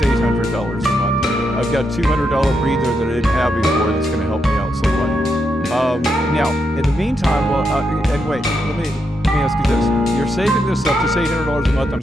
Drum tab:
HH |xxxxxx|xxxxxx|xxxxxx|xxxxxx|
SD |---r--|---r--|---r--|--rr--|
BD |o----o|o-o--o|o----o|o-o--o|

HH |xxxxxx|
SD |---r--|
BD |o----o|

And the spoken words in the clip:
eight hundred dollars a month. I've got a two hundred dollar breather that I didn't have before that's going to help me out somewhat. Um, now, in the meantime, well, uh, and wait, let me let me ask you this: You're saving this up, this eight hundred dollars a month I'm